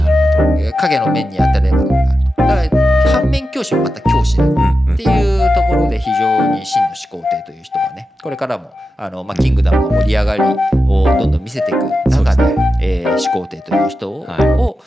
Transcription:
0.00 0.69 D2 loud
0.06 0.54 D#5 medium
0.38 0.53 D#3 medium
0.38 0.53 G3 medium
0.38 0.53 C4 medium
0.38 0.54 D4 medium
0.73 1.21 G5 medium
1.05 1.19 D#3 medium
1.05 1.20 G3 medium
1.05 1.20 C4 medium
1.05 1.20 D4 medium
1.39 1.80 C2 loud
1.39 1.51 G5 loud
1.72 1.86 D#3 medium
1.72 1.86 G3 medium
1.72 1.87 C4 medium
1.72 1.87 D4 medium
1.90 2.30 C2 loud
1.90 2.01 F5 medium
2.38 2.66 A#1 medium
2.38 2.53 D#3 medium
2.38 2.53 G3 medium
2.38 2.53 C4 medium
2.38 2.54 F4 medium
2.38 2.52 G5 medium
2.72 3.14 C2 loud
2.72 3.20 D#5 loud
3.05 3.19 D#3 medium
3.05 3.20 G3 medium
3.05 3.20 C4 medium
3.05 3.20 D4 medium
3.24 3.36 C2 loud
3.71 3.86 D#3 medium
3.71 3.86 G3 medium
3.71 3.87 C4 medium
3.71 3.87 F4 loud
4.06 4.47 A#1 loud
4.06 4.18 A#5 loud
4.38 4.53 D3 medium
4.38 4.53 F3 medium
4.38 4.53 A#3 medium
4.38 4.54 D4 medium
4.56 4.96 C2 loud
4.56 4.67 A#5 medium
5.05 6.02 A#1 medium
5.05 5.20 D3 medium
5.05 5.20 F3 medium
5.05 5.20 A#3 medium
5.05 5.20 D4 medium
5.05 5.18 G5 medium
5.39 5.87 F5 loud
5.72 5.86 D3 medium
5.72 5.86 F3 medium
5.72 5.87 A#3 medium
5.72 5.87 D4 medium
6.06 6.54 G5 medium
6.38 6.53 D3 medium
6.38 6.53 F3 medium
6.38 6.53 A#3 medium
6.38 6.54 D4 medium
6.73 6.85 G5 loud
7.24 7.34 F5 medium
7.73 7.85 G5 medium
9.39 9.80 C2 loud
9.72 9.86 G3 medium
9.72 9.86 C4 medium
9.72 9.87 D4 medium
9.72 9.87 D#4 medium
9.72 9.87 G4 medium
9.90 10.30 A#1 medium
9.90 10.01 D#5 medium
10.38 10.53 G3 medium
10.38 10.53 C4 medium
10.38 10.53 D4 medium
10.38 10.54 D#4 medium
10.38 10.54 G4 medium
10.38 10.51 G5 medium
10.57 10.68 G5 medium
10.73 11.14 C2 loud
11.05 11.20 G3 medium
11.05 11.20 C4 medium
11.05 11.20 D4 medium
11.05 11.20 D#4 medium
11.05 11.20 G4 medium
11.05 11.18 F5 medium
11.24 11.36 D2 medium
11.57 11.68 D#5 medium
11.71 11.86 G3 medium
11.71 11.86 C4 medium
11.71 11.87 D4 medium
11.71 11.87 D#4 medium
11.71 11.87 F4 medium
11.90 12.01 F5 medium
12.06 12.47 C2 loud
12.38 12.53 G3 medium
12.38 12.53 C4 medium
12.38 12.53 D4 medium
12.38 12.53 D#4 medium
12.38 12.54 A#4 medium
12.57 12.96 A#1 medium
12.57 12.68 G5 medium
13.05 13.19 G3 medium
13.05 13.20 C4 medium
13.05 13.20 D4 medium
13.05 13.20 D#4 medium
13.05 13.20 A#4 medium
13.05 13.18 D#5 medium
13.24 13.34 G5 medium
13.71 13.86 G3 medium
13.71 13.86 C4 medium
13.71 13.87 D4 medium
13.71 13.87 D#4 medium
13.71 13.87 G4 medium
13.71 13.85 F5 medium
14.38 14.66 C2 loud
14.38 14.53 G3 medium
14.38 14.53 C4 medium
14.38 14.53 D4 medium
14.38 14.54 D#4 medium
14.38 14.54 G4 medium
14.38 14.51 D#5 medium

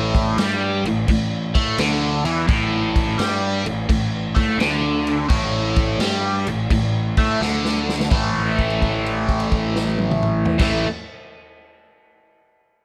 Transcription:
0.00 0.34 A1 loud
0.00 0.37 A2 loud
0.15 kick medium
0.15 crash medium
0.37 0.81 G2 loud
0.37 0.83 G3 loud
0.37 snare loud
0.37 crash medium
0.84 1.06 A1 medium
0.84 1.04 A2 medium
0.84 crash medium
1.08 1.52 A1 medium
1.08 1.46 A2 medium
1.08 kick medium
1.08 crash medium
1.55 1.77 A2 loud
1.55 1.78 A3 loud
1.55 kick medium
1.55 crash medium
1.78 2.22 D2 loud
1.78 2.24 D3 loud
1.78 snare loud
1.78 crash loud
2.24 2.47 E2 loud
2.24 2.47 E3 loud
2.24 crash medium
2.47 3.15 A1 medium
2.47 3.18 A2 loud
2.47 kick loud
2.47 crash medium
2.96 kick medium
2.96 crash medium
3.18 3.62 G2 loud
3.18 3.64 G3 loud
3.18 snare loud
3.18 crash medium
3.64 3.87 A1 medium
3.64 3.85 A2 medium
3.64 crash medium
3.89 4.33 A1 medium
3.89 4.27 A2 medium
3.89 kick loud
3.89 crash medium
4.35 4.57 A2 loud
4.35 4.59 A3 loud
4.35 kick medium
4.35 crash medium
4.58 5.25 D2 loud
4.58 5.28 D3 loud
4.58 snare loud
4.58 crash medium
5.07 crash medium
5.29 5.96 A1 medium
5.29 5.99 A2 loud
5.29 kick loud
5.29 crash medium
5.76 kick loud
5.76 crash medium
5.99 6.43 G2 loud
5.99 6.46 G3 loud
5.99 snare loud
5.99 crash medium
6.47 6.69 A1 medium
6.47 6.66 A2 medium
6.47 crash medium
6.70 7.14 A1 medium
6.70 7.09 A2 medium
6.70 kick medium
6.70 crash medium
7.17 7.39 A2 loud
7.17 7.40 A3 loud
7.17 kick medium
7.17 crash medium
7.40 8.07 D2 loud
7.40 8.10 D3 loud
7.40 snare medium
7.65 snare medium
7.89 snare loud
8.00 snare loud
8.10 10.44 A1 loud
8.10 10.58 A2 loud
8.10 10.60 E3 loud
8.10 10.62 A3 loud
8.10 kick loud
8.10 crash loud
8.59 kick medium
8.59 crash soft
8.70 crash soft
8.82 kick medium
8.82 crash soft
9.06 crash medium
9.29 kick medium
9.29 crash medium
9.40 crash medium
9.52 kick medium
9.52 crash medium
9.76 snare loud
9.98 high tom loud
10.11 mid tom loud
10.23 mid tom loud
10.45 floor tom loud
10.58 10.83 A1 loud
10.58 10.85 A2 loud
10.58 10.86 E3 loud
10.58 kick loud
10.58 snare loud
10.58 crash loud
10.63 10.87 A3 loud

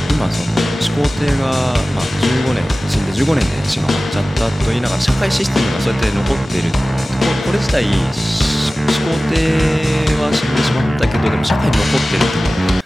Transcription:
0.10 0.37 A1 medium
0.10 kick loud
0.10 closed hi-hat medium
0.34 closed hi-hat medium
0.46 0.73 A1 medium
0.57 snare loud
0.57 closed hi-hat medium
0.81 0.99 A1 medium
0.81 closed hi-hat medium
1.04 kick loud
1.04 closed hi-hat medium
1.17 1.43 A1 medium
1.28 kick medium
1.28 closed hi-hat medium
1.52 1.70 F#1 medium
1.52 closed hi-hat medium
1.75 2.02 G1 loud
1.75 kick loud
1.75 closed hi-hat medium
1.99 snare soft
1.99 closed hi-hat medium
2.11 2.38 G1 medium
2.23 snare medium
2.23 closed hi-hat medium
2.46 2.65 G1 medium
2.46 closed hi-hat soft
2.70 kick loud
2.70 closed hi-hat medium
2.82 3.09 G1 medium
2.94 kick medium
2.94 closed hi-hat soft
3.17 3.35 E1 medium
3.17 closed hi-hat medium
3.41 3.69 G1 medium
3.41 kick loud
3.41 closed hi-hat medium
3.64 closed hi-hat medium
3.76 4.04 G1 medium
3.89 snare loud
3.89 closed hi-hat medium
4.12 4.31 G1 medium
4.12 closed hi-hat soft
4.37 kick medium
4.37 closed hi-hat medium
4.48 4.75 G1 medium
4.60 kick medium
4.60 closed hi-hat medium
4.84 5.02 B1 medium
4.84 closed hi-hat medium
5.08 5.35 C2 medium
5.08 kick loud
5.08 closed hi-hat medium
5.32 closed hi-hat medium
5.43 5.70 C2 medium
5.56 snare medium
5.56 closed hi-hat medium
5.78 5.97 C2 medium
5.78 closed hi-hat medium
6.03 kick loud
6.03 closed hi-hat medium
6.14 6.41 C2 medium
6.26 kick medium
6.26 closed hi-hat medium
6.50 6.68 A1 medium
6.50 closed hi-hat medium
6.74 7.01 C2 medium
6.74 kick loud
6.74 closed hi-hat medium
6.98 closed hi-hat medium
7.09 7.36 C2 medium
7.21 snare medium
7.21 closed hi-hat medium
7.46 7.64 C2 medium
7.46 closed hi-hat soft
7.69 kick loud
7.69 closed hi-hat medium
7.81 8.08 C2 medium
7.93 kick medium
7.93 closed hi-hat medium
8.16 8.35 A1 medium
8.16 closed hi-hat medium
8.41 8.68 D2 loud
8.41 kick medium
8.41 closed hi-hat medium
8.65 closed hi-hat medium
8.76 9.03 D2 medium
8.88 snare medium
8.88 closed hi-hat medium
9.11 9.30 D2 medium
9.11 closed hi-hat medium
9.35 kick loud
9.35 closed hi-hat medium
9.48 9.75 D2 medium
9.60 kick medium
9.60 closed hi-hat medium
9.83 10.01 C2 medium
9.83 closed hi-hat medium
10.07 10.34 D2 medium
10.07 kick loud
10.07 closed hi-hat medium
10.32 snare medium
10.43 10.70 D2 medium
10.55 snare medium
10.68 high tom medium
10.78 10.96 D2 medium
10.78 high tom medium
11.03 kick loud
11.03 mid tom medium
11.14 11.41 D2 medium
11.14 mid tom medium
11.26 mid tom medium
11.50 11.68 C2 medium
11.50 floor tom loud
11.62 floor tom medium
11.73 12.01 D2 loud
11.73 kick loud
11.73 crash loud
11.97 ride medium
12.10 12.28 C2 medium
12.21 snare loud
12.21 ride loud
12.34 12.51 A1 medium
12.45 kick medium
12.45 ride medium
12.57 12.81 F#2 loud
12.69 kick loud
12.69 ride loud

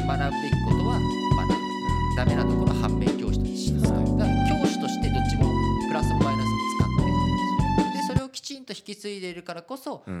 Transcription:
0.00 0.26 A1 medium
0.00 0.66 A3 medium
0.00 0.67 C4 medium
0.00 0.68 E4 medium
0.00 0.71 F#4 medium
0.00 0.28 F#5 medium
0.14 closed hi-hat soft
0.32 0.71 A5 loud
0.32 open hi-hat medium
0.52 0.68 B1 medium
0.52 kick medium
0.52 closed hi-hat medium
0.68 1.05 E1 loud
0.68 0.76 F#3 medium
0.68 2.24 B3 medium
0.68 2.25 D4 medium
0.68 3.02 B5 loud
0.68 kick loud
0.68 closed hi-hat medium
0.72 2.25 G3 medium
0.72 2.25 F#4 medium
0.93 closed hi-hat medium
1.10 closed hi-hat medium
1.31 1.47 F#1 medium
1.31 kick medium
1.31 closed hi-hat soft
1.50 snare loud
1.50 closed hi-hat medium
1.71 closed hi-hat soft
1.88 2.22 E1 medium
1.88 closed hi-hat medium
2.11 closed hi-hat medium
2.26 2.61 A1 loud
2.26 3.81 G3 medium
2.26 3.81 B3 medium
2.26 3.82 C#4 medium
2.26 kick medium
2.26 closed hi-hat medium
2.30 2.36 F4 medium
2.37 3.86 F#4 medium
2.49 snare soft
2.49 closed hi-hat soft
2.67 3.01 A1 medium
2.67 kick medium
2.67 closed hi-hat medium
2.88 closed hi-hat medium
3.07 snare loud
3.07 closed hi-hat medium
3.27 3.43 G1 medium
3.27 closed hi-hat soft
3.45 open hi-hat medium
3.66 3.82 D2 medium
3.66 closed hi-hat medium
3.82 4.52 G1 loud
3.82 5.37 A3 medium
3.82 3.91 A#3 medium
3.82 5.39 D4 medium
3.82 kick loud
3.82 closed hi-hat medium
3.86 5.39 F#3 medium
3.86 5.41 B3 medium
4.06 closed hi-hat medium
4.23 4.99 G5 loud
4.23 closed hi-hat medium
4.45 closed hi-hat soft
4.64 snare loud
4.64 closed hi-hat medium
4.85 closed hi-hat soft
5.03 5.36 F#1 loud
5.03 5.40 G5 medium
5.03 closed hi-hat medium
5.25 closed hi-hat medium
5.39 5.75 F#1 loud
5.39 6.94 A3 medium
5.39 6.95 C4 medium
5.39 6.96 E4 medium
5.39 kick medium
5.39 closed hi-hat medium
5.43 6.96 F#4 medium
5.43 5.79 B5 loud
5.63 closed hi-hat soft
5.80 6.21 A5 medium
5.80 muted fingered electric bass stroke soft
5.80 closed hi-hat medium
6.02 6.21 G1 loud
6.02 closed hi-hat medium
6.21 6.54 A1 medium
6.21 6.96 C6 loud
6.21 snare loud
6.21 closed hi-hat medium
6.41 closed hi-hat soft
6.59 open hi-hat medium
6.80 7.00 B1 medium
6.80 kick loud
6.80 closed hi-hat medium
6.96 7.32 E1 loud
6.96 8.19 G3 medium
6.96 8.19 B3 medium
6.96 8.19 D4 medium
6.96 kick loud
6.96 closed hi-hat medium
7.00 8.19 F#3 medium
7.00 7.56 B5 loud
7.20 closed hi-hat medium
7.38 closed hi-hat medium
7.59 7.75 F#1 medium
7.59 8.18 A5 loud
7.59 kick medium
7.59 closed hi-hat medium
7.78 snare loud
7.78 closed hi-hat medium
7.98 closed hi-hat soft

